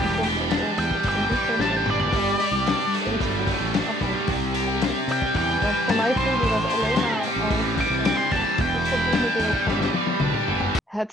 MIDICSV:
0, 0, Header, 1, 5, 480
1, 0, Start_track
1, 0, Tempo, 538600
1, 1896, Time_signature, 4, 2, 24, 8
1, 9615, End_track
2, 0, Start_track
2, 0, Title_t, "Lead electric guitar"
2, 0, Program_c, 0, 29
2, 0, Note_on_c, 0, 67, 98
2, 217, Note_off_c, 0, 67, 0
2, 706, Note_on_c, 0, 79, 86
2, 934, Note_off_c, 0, 79, 0
2, 970, Note_on_c, 0, 79, 90
2, 1419, Note_off_c, 0, 79, 0
2, 1439, Note_on_c, 0, 81, 91
2, 1574, Note_off_c, 0, 81, 0
2, 1574, Note_on_c, 0, 79, 87
2, 1672, Note_off_c, 0, 79, 0
2, 1697, Note_on_c, 0, 74, 107
2, 2609, Note_off_c, 0, 74, 0
2, 4561, Note_on_c, 0, 79, 87
2, 4775, Note_off_c, 0, 79, 0
2, 4786, Note_on_c, 0, 79, 95
2, 5247, Note_off_c, 0, 79, 0
2, 5264, Note_on_c, 0, 81, 91
2, 5374, Note_off_c, 0, 81, 0
2, 5378, Note_on_c, 0, 79, 86
2, 5494, Note_off_c, 0, 79, 0
2, 5500, Note_on_c, 0, 72, 103
2, 6429, Note_off_c, 0, 72, 0
2, 6957, Note_on_c, 0, 86, 112
2, 7063, Note_off_c, 0, 86, 0
2, 7180, Note_on_c, 0, 86, 92
2, 7278, Note_off_c, 0, 86, 0
2, 7282, Note_on_c, 0, 84, 85
2, 7405, Note_off_c, 0, 84, 0
2, 7412, Note_on_c, 0, 81, 89
2, 7646, Note_off_c, 0, 81, 0
2, 7674, Note_on_c, 0, 79, 105
2, 8596, Note_off_c, 0, 79, 0
2, 9615, End_track
3, 0, Start_track
3, 0, Title_t, "Overdriven electric guitar"
3, 0, Program_c, 1, 29
3, 0, Note_on_c, 1, 40, 70
3, 0, Note_on_c, 1, 55, 60
3, 0, Note_on_c, 1, 67, 70
3, 207, Note_off_c, 1, 67, 0
3, 211, Note_on_c, 1, 67, 69
3, 442, Note_on_c, 1, 62, 74
3, 696, Note_off_c, 1, 55, 0
3, 699, Note_on_c, 1, 55, 65
3, 944, Note_on_c, 1, 52, 71
3, 1167, Note_off_c, 1, 40, 0
3, 1185, Note_off_c, 1, 55, 0
3, 1188, Note_on_c, 1, 55, 69
3, 1430, Note_off_c, 1, 62, 0
3, 1441, Note_on_c, 1, 62, 71
3, 1663, Note_off_c, 1, 52, 0
3, 1674, Note_on_c, 1, 52, 71
3, 1905, Note_off_c, 1, 52, 0
3, 1909, Note_off_c, 1, 62, 0
3, 1910, Note_off_c, 1, 55, 0
3, 1910, Note_on_c, 1, 55, 75
3, 2140, Note_off_c, 1, 67, 0
3, 2144, Note_on_c, 1, 67, 71
3, 2379, Note_on_c, 1, 62, 70
3, 2621, Note_on_c, 1, 57, 66
3, 2857, Note_off_c, 1, 55, 0
3, 2860, Note_on_c, 1, 55, 68
3, 3089, Note_off_c, 1, 57, 0
3, 3100, Note_on_c, 1, 57, 68
3, 3326, Note_off_c, 1, 62, 0
3, 3336, Note_on_c, 1, 62, 68
3, 3570, Note_off_c, 1, 55, 0
3, 3574, Note_on_c, 1, 55, 75
3, 3816, Note_off_c, 1, 62, 0
3, 3818, Note_off_c, 1, 57, 0
3, 3821, Note_on_c, 1, 48, 79
3, 4053, Note_off_c, 1, 67, 0
3, 4057, Note_on_c, 1, 67, 73
3, 4305, Note_on_c, 1, 60, 72
3, 4544, Note_off_c, 1, 55, 0
3, 4544, Note_on_c, 1, 55, 61
3, 4767, Note_on_c, 1, 52, 70
3, 5006, Note_off_c, 1, 55, 0
3, 5010, Note_on_c, 1, 55, 66
3, 5019, Note_off_c, 1, 48, 0
3, 5235, Note_off_c, 1, 60, 0
3, 5246, Note_on_c, 1, 60, 74
3, 5479, Note_off_c, 1, 52, 0
3, 5483, Note_on_c, 1, 52, 65
3, 5715, Note_on_c, 1, 45, 71
3, 5731, Note_off_c, 1, 60, 0
3, 5742, Note_off_c, 1, 55, 0
3, 5742, Note_off_c, 1, 67, 0
3, 5953, Note_on_c, 1, 67, 70
3, 6206, Note_on_c, 1, 60, 71
3, 6454, Note_on_c, 1, 55, 73
3, 6680, Note_off_c, 1, 52, 0
3, 6683, Note_on_c, 1, 52, 75
3, 6919, Note_off_c, 1, 55, 0
3, 6925, Note_off_c, 1, 45, 0
3, 6930, Note_on_c, 1, 55, 69
3, 7152, Note_off_c, 1, 60, 0
3, 7163, Note_on_c, 1, 60, 68
3, 7164, Note_off_c, 1, 67, 0
3, 7398, Note_off_c, 1, 52, 0
3, 7408, Note_on_c, 1, 52, 72
3, 7649, Note_off_c, 1, 60, 0
3, 7652, Note_off_c, 1, 52, 0
3, 7653, Note_off_c, 1, 55, 0
3, 7661, Note_on_c, 1, 40, 79
3, 7899, Note_on_c, 1, 64, 76
3, 8141, Note_on_c, 1, 62, 74
3, 8372, Note_on_c, 1, 55, 64
3, 8605, Note_on_c, 1, 52, 68
3, 8849, Note_off_c, 1, 55, 0
3, 8858, Note_off_c, 1, 40, 0
3, 8859, Note_on_c, 1, 55, 69
3, 9084, Note_off_c, 1, 62, 0
3, 9094, Note_on_c, 1, 62, 70
3, 9097, Note_off_c, 1, 64, 0
3, 9337, Note_off_c, 1, 52, 0
3, 9347, Note_on_c, 1, 52, 73
3, 9575, Note_off_c, 1, 62, 0
3, 9577, Note_off_c, 1, 55, 0
3, 9581, Note_off_c, 1, 52, 0
3, 9615, End_track
4, 0, Start_track
4, 0, Title_t, "Fingered electric bass"
4, 0, Program_c, 2, 33
4, 0, Note_on_c, 2, 28, 93
4, 533, Note_off_c, 2, 28, 0
4, 695, Note_on_c, 2, 40, 85
4, 788, Note_off_c, 2, 40, 0
4, 935, Note_on_c, 2, 31, 87
4, 1121, Note_off_c, 2, 31, 0
4, 1415, Note_on_c, 2, 33, 90
4, 1631, Note_off_c, 2, 33, 0
4, 1656, Note_on_c, 2, 31, 73
4, 1872, Note_off_c, 2, 31, 0
4, 1896, Note_on_c, 2, 31, 81
4, 2082, Note_off_c, 2, 31, 0
4, 2239, Note_on_c, 2, 36, 81
4, 2432, Note_off_c, 2, 36, 0
4, 2731, Note_on_c, 2, 31, 101
4, 2826, Note_off_c, 2, 31, 0
4, 2856, Note_on_c, 2, 31, 94
4, 3134, Note_off_c, 2, 31, 0
4, 3200, Note_on_c, 2, 33, 81
4, 3392, Note_off_c, 2, 33, 0
4, 3576, Note_on_c, 2, 35, 76
4, 3669, Note_off_c, 2, 35, 0
4, 3817, Note_on_c, 2, 36, 91
4, 4373, Note_off_c, 2, 36, 0
4, 4523, Note_on_c, 2, 48, 77
4, 4621, Note_off_c, 2, 48, 0
4, 4762, Note_on_c, 2, 40, 79
4, 4953, Note_off_c, 2, 40, 0
4, 5248, Note_on_c, 2, 43, 91
4, 5344, Note_off_c, 2, 43, 0
4, 5490, Note_on_c, 2, 35, 83
4, 5678, Note_off_c, 2, 35, 0
4, 5736, Note_on_c, 2, 33, 82
4, 5921, Note_off_c, 2, 33, 0
4, 6079, Note_on_c, 2, 38, 89
4, 6271, Note_off_c, 2, 38, 0
4, 6560, Note_on_c, 2, 33, 95
4, 6659, Note_off_c, 2, 33, 0
4, 6689, Note_on_c, 2, 33, 91
4, 6970, Note_off_c, 2, 33, 0
4, 7040, Note_on_c, 2, 36, 87
4, 7232, Note_off_c, 2, 36, 0
4, 7410, Note_on_c, 2, 30, 80
4, 7505, Note_off_c, 2, 30, 0
4, 7650, Note_on_c, 2, 28, 90
4, 8209, Note_off_c, 2, 28, 0
4, 8372, Note_on_c, 2, 40, 80
4, 8466, Note_off_c, 2, 40, 0
4, 8617, Note_on_c, 2, 31, 89
4, 8802, Note_off_c, 2, 31, 0
4, 9099, Note_on_c, 2, 35, 103
4, 9190, Note_off_c, 2, 35, 0
4, 9343, Note_on_c, 2, 31, 75
4, 9525, Note_off_c, 2, 31, 0
4, 9580, Note_on_c, 2, 33, 84
4, 9615, Note_off_c, 2, 33, 0
4, 9615, End_track
5, 0, Start_track
5, 0, Title_t, "Drums"
5, 206, Note_on_c, 9, 46, 57
5, 295, Note_off_c, 9, 46, 0
5, 451, Note_on_c, 9, 46, 74
5, 459, Note_on_c, 9, 38, 101
5, 540, Note_off_c, 9, 46, 0
5, 548, Note_off_c, 9, 38, 0
5, 692, Note_on_c, 9, 46, 53
5, 781, Note_off_c, 9, 46, 0
5, 810, Note_on_c, 9, 36, 68
5, 899, Note_off_c, 9, 36, 0
5, 921, Note_on_c, 9, 46, 70
5, 930, Note_on_c, 9, 36, 80
5, 1010, Note_off_c, 9, 46, 0
5, 1019, Note_off_c, 9, 36, 0
5, 1173, Note_on_c, 9, 36, 77
5, 1175, Note_on_c, 9, 46, 58
5, 1262, Note_off_c, 9, 36, 0
5, 1264, Note_off_c, 9, 46, 0
5, 1423, Note_on_c, 9, 38, 69
5, 1512, Note_off_c, 9, 38, 0
5, 1656, Note_on_c, 9, 45, 80
5, 1745, Note_off_c, 9, 45, 0
5, 1780, Note_on_c, 9, 43, 88
5, 1869, Note_off_c, 9, 43, 0
5, 1895, Note_on_c, 9, 36, 103
5, 1898, Note_on_c, 9, 46, 82
5, 1984, Note_off_c, 9, 36, 0
5, 1987, Note_off_c, 9, 46, 0
5, 2135, Note_on_c, 9, 46, 63
5, 2224, Note_off_c, 9, 46, 0
5, 2378, Note_on_c, 9, 46, 78
5, 2386, Note_on_c, 9, 38, 105
5, 2467, Note_off_c, 9, 46, 0
5, 2475, Note_off_c, 9, 38, 0
5, 2623, Note_on_c, 9, 46, 58
5, 2712, Note_off_c, 9, 46, 0
5, 2856, Note_on_c, 9, 36, 90
5, 2860, Note_on_c, 9, 46, 68
5, 2945, Note_off_c, 9, 36, 0
5, 2949, Note_off_c, 9, 46, 0
5, 3093, Note_on_c, 9, 36, 74
5, 3094, Note_on_c, 9, 46, 57
5, 3182, Note_off_c, 9, 36, 0
5, 3183, Note_off_c, 9, 46, 0
5, 3333, Note_on_c, 9, 46, 78
5, 3341, Note_on_c, 9, 38, 111
5, 3422, Note_off_c, 9, 46, 0
5, 3430, Note_off_c, 9, 38, 0
5, 3574, Note_on_c, 9, 36, 78
5, 3575, Note_on_c, 9, 46, 49
5, 3663, Note_off_c, 9, 36, 0
5, 3664, Note_off_c, 9, 46, 0
5, 3810, Note_on_c, 9, 46, 78
5, 3814, Note_on_c, 9, 36, 104
5, 3899, Note_off_c, 9, 46, 0
5, 3903, Note_off_c, 9, 36, 0
5, 4050, Note_on_c, 9, 46, 59
5, 4139, Note_off_c, 9, 46, 0
5, 4291, Note_on_c, 9, 46, 68
5, 4299, Note_on_c, 9, 38, 94
5, 4381, Note_off_c, 9, 46, 0
5, 4389, Note_off_c, 9, 38, 0
5, 4532, Note_on_c, 9, 46, 57
5, 4621, Note_off_c, 9, 46, 0
5, 4650, Note_on_c, 9, 36, 72
5, 4739, Note_off_c, 9, 36, 0
5, 4764, Note_on_c, 9, 46, 73
5, 4768, Note_on_c, 9, 36, 87
5, 4854, Note_off_c, 9, 46, 0
5, 4857, Note_off_c, 9, 36, 0
5, 5010, Note_on_c, 9, 36, 81
5, 5010, Note_on_c, 9, 46, 60
5, 5099, Note_off_c, 9, 36, 0
5, 5099, Note_off_c, 9, 46, 0
5, 5250, Note_on_c, 9, 46, 86
5, 5258, Note_on_c, 9, 38, 125
5, 5339, Note_off_c, 9, 46, 0
5, 5347, Note_off_c, 9, 38, 0
5, 5492, Note_on_c, 9, 36, 72
5, 5499, Note_on_c, 9, 46, 50
5, 5581, Note_off_c, 9, 36, 0
5, 5588, Note_off_c, 9, 46, 0
5, 5731, Note_on_c, 9, 36, 109
5, 5736, Note_on_c, 9, 46, 79
5, 5820, Note_off_c, 9, 36, 0
5, 5826, Note_off_c, 9, 46, 0
5, 5971, Note_on_c, 9, 46, 62
5, 6060, Note_off_c, 9, 46, 0
5, 6203, Note_on_c, 9, 46, 74
5, 6211, Note_on_c, 9, 38, 113
5, 6292, Note_off_c, 9, 46, 0
5, 6300, Note_off_c, 9, 38, 0
5, 6446, Note_on_c, 9, 46, 58
5, 6535, Note_off_c, 9, 46, 0
5, 6688, Note_on_c, 9, 36, 104
5, 6690, Note_on_c, 9, 46, 76
5, 6778, Note_off_c, 9, 36, 0
5, 6779, Note_off_c, 9, 46, 0
5, 6929, Note_on_c, 9, 36, 78
5, 6930, Note_on_c, 9, 46, 56
5, 7018, Note_off_c, 9, 36, 0
5, 7019, Note_off_c, 9, 46, 0
5, 7175, Note_on_c, 9, 46, 88
5, 7183, Note_on_c, 9, 38, 122
5, 7264, Note_off_c, 9, 46, 0
5, 7272, Note_off_c, 9, 38, 0
5, 7408, Note_on_c, 9, 46, 58
5, 7412, Note_on_c, 9, 36, 73
5, 7497, Note_off_c, 9, 46, 0
5, 7501, Note_off_c, 9, 36, 0
5, 7648, Note_on_c, 9, 46, 75
5, 7652, Note_on_c, 9, 36, 110
5, 7737, Note_off_c, 9, 46, 0
5, 7741, Note_off_c, 9, 36, 0
5, 7890, Note_on_c, 9, 46, 57
5, 7979, Note_off_c, 9, 46, 0
5, 8131, Note_on_c, 9, 46, 72
5, 8139, Note_on_c, 9, 38, 106
5, 8220, Note_off_c, 9, 46, 0
5, 8228, Note_off_c, 9, 38, 0
5, 8373, Note_on_c, 9, 46, 52
5, 8462, Note_off_c, 9, 46, 0
5, 8495, Note_on_c, 9, 36, 75
5, 8584, Note_off_c, 9, 36, 0
5, 8617, Note_on_c, 9, 36, 92
5, 8627, Note_on_c, 9, 38, 59
5, 8706, Note_off_c, 9, 36, 0
5, 8716, Note_off_c, 9, 38, 0
5, 8742, Note_on_c, 9, 38, 56
5, 8831, Note_off_c, 9, 38, 0
5, 8860, Note_on_c, 9, 48, 73
5, 8949, Note_off_c, 9, 48, 0
5, 8972, Note_on_c, 9, 48, 69
5, 9061, Note_off_c, 9, 48, 0
5, 9088, Note_on_c, 9, 47, 91
5, 9178, Note_off_c, 9, 47, 0
5, 9210, Note_on_c, 9, 45, 76
5, 9299, Note_off_c, 9, 45, 0
5, 9340, Note_on_c, 9, 43, 86
5, 9429, Note_off_c, 9, 43, 0
5, 9451, Note_on_c, 9, 43, 85
5, 9540, Note_off_c, 9, 43, 0
5, 9579, Note_on_c, 9, 49, 116
5, 9579, Note_on_c, 9, 57, 86
5, 9580, Note_on_c, 9, 36, 116
5, 9615, Note_off_c, 9, 36, 0
5, 9615, Note_off_c, 9, 49, 0
5, 9615, Note_off_c, 9, 57, 0
5, 9615, End_track
0, 0, End_of_file